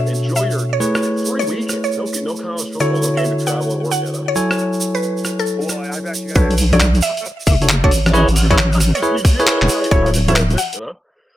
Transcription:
Already playing: B2 D4 F#4 A4 C#5 E5
0.07 shaker
0.14 shaker
0.29 shaker
0.36 E5, shaker
0.51 shaker
0.58 shaker
0.73 C#5
0.80 A3 E4 G#4 B4 C#5, shaker
0.95 cross-stick, shaker
1.03 shaker
1.17 shaker
1.25 shaker
1.39 C#5, shaker
1.47 shaker
1.61 shaker
1.69 cross-stick, shaker
1.84 C#5, shaker
1.92 shaker
2.06 shaker
2.13 shaker
2.28 shaker
2.36 shaker
2.58 shaker
2.73 shaker
2.80 D3 E4 F#4 A4 C#5, shaker
2.95 shaker
3.03 shaker
3.17 E5, shaker
3.24 shaker
3.39 shaker
3.47 F#5, shaker
3.61 shaker
3.70 shaker
3.85 shaker
3.91 F#5, shaker
4.06 shaker
4.14 shaker
4.28 C#5
4.36 F#3 E4 A4 C#5 G#5, shaker
4.51 cross-stick, shaker
4.58 shaker
4.73 shaker
4.81 shaker
4.95 B4, shaker
5.03 shaker
5.17 shaker
5.25 cross-stick, shaker
5.39 A4, shaker
5.46 shaker
5.61 shaker
5.69 cross-stick, shaker
5.84 shaker
5.92 shaker
6.06 shaker
6.14 shaker
6.28 shaker
6.35 B1 D4 F#4 A4 B4 C#5, kick, shaker
6.51 closed hi-hat, shaker
6.58 open hi-hat, shaker
6.73 D4 F#4 A4 C#5 D5, closed hi-hat, high conga, shaker
6.80 clap, shaker
6.95 closed hi-hat, shaker
7.02 E5, open hi-hat, shaker
7.17 closed hi-hat, shaker
7.25 shaker
7.40 shaker
7.47 F#1 E5, kick, open hi-hat, shaker
7.62 D4 F#4 A4 C#5, closed hi-hat, shaker
7.69 clap, shaker
7.84 D4 F#4 A4 C#5 D5, kick, closed hi-hat
7.91 A1, open hi-hat, shaker
8.06 cross-stick, closed hi-hat, high conga, shaker
8.14 E4 G#4 B4 C#5, shaker
8.28 A1, closed hi-hat, shaker
8.36 open hi-hat, shaker
8.51 E4 G#4 B4 C#5, kick, closed hi-hat, high conga, shaker
8.58 clap, shaker
8.73 closed hi-hat, shaker
8.80 cross-stick, open hi-hat, shaker
8.95 C#5, closed hi-hat, shaker
9.02 E4 G#4 B4 C#5, shaker
9.18 shaker
9.25 kick, open hi-hat, shaker
9.39 E4 G#4 B4 C#5, closed hi-hat, shaker
9.47 clap, shaker
9.62 E1, clap, closed hi-hat
9.69 open hi-hat, shaker
9.84 closed hi-hat, shaker
9.91 D1 E4 F#4 A4 C#5, kick, shaker
10.06 closed hi-hat, shaker
10.14 open hi-hat, shaker
10.28 E4 F#4 A4 C#5 E5, closed hi-hat, high conga, shaker
10.36 clap, shaker
10.50 closed hi-hat, shaker
10.58 F#5, open hi-hat, shaker
10.73 closed hi-hat, shaker

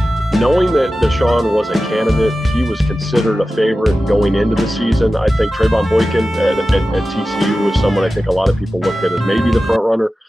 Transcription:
Already playing: A1
0.00 E5
0.16 E5, closed hi-hat
0.32 D3 F#3 C4 F4 A5, snare, closed hi-hat
0.52 E5, closed hi-hat
0.67 F#3 A3 C4 F4, closed hi-hat
0.71 E5
0.88 A5, muted fingered electric bass stroke
1.02 D2 F3 A3 C4 E4, kick, closed hi-hat
1.08 E5
1.27 E5
1.39 closed hi-hat
1.43 A5
1.62 E5
1.73 D3 A3 C4 F4, snare, closed hi-hat
1.78 D5
2.09 D3, kick, closed hi-hat
2.30 closed hi-hat
2.45 D2, kick, closed hi-hat
2.65 muted fingered electric bass stroke, closed hi-hat
2.80 D3, kick, closed hi-hat
3.00 snare, closed hi-hat
3.14 D3 A3 C4 F4, snare, closed hi-hat
3.49 F3 A3 C4 E4, closed hi-hat
3.85 A1 G3 C4 C#4 E4, kick, closed hi-hat
4.07 closed hi-hat
4.22 closed hi-hat
4.56 A2 G3 C4 C#4, snare, closed hi-hat
4.92 A1, kick, closed hi-hat
5.12 closed hi-hat
5.28 A1 E5, kick, closed hi-hat
5.47 muted fingered electric bass stroke
5.52 C5
5.63 E2, kick, closed hi-hat
5.84 A4, closed hi-hat
5.98 A2 G3 C4 C#4, snare, closed hi-hat
6.19 closed hi-hat
6.33 G3 C4 C#4 E4, closed hi-hat
6.53 muted fingered electric bass stroke
6.67 A1 G3 C4 C#4 E4, kick, closed hi-hat
6.94 G4
7.05 closed hi-hat
7.27 A4
7.40 A2 G3 C4 C#4 A4, snare, closed hi-hat
7.76 A2, kick, closed hi-hat
7.95 closed hi-hat
8.10 A1, closed hi-hat
8.30 muted fingered electric bass stroke, closed hi-hat
8.46 A2, kick, closed hi-hat
8.66 closed hi-hat
8.82 A2 G3 C4 C#4 E5, snare
9.16 G3 C4 C#4 E4 C5, mid tom
9.38 floor tom
9.52 E1 B2 G#3 D4 G4 C5, kick, closed hi-hat
9.72 closed hi-hat

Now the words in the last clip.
knowing that Deshaun was a candidate, he was considered a favorite going into the season. I think Trevone Boykin at, at, at TCU was someone I think a lot of people looked at as maybe the front runner,